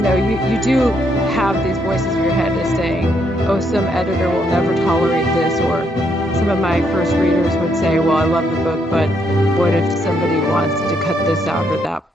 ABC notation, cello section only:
X:1
M:4/4
L:1/16
Q:1/4=81
K:Ephr
V:1 name="Cello section"
G4 D4 E8 | B,4 E2 F A G8 | G4 D4 E8 | G6 A2 d6 c2 |]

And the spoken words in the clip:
know, you, you do have these voices in your head as saying, "Oh, some editor will never tolerate this," or some of my first readers would say, "Well, I love the book, but what if somebody wants to cut this out or that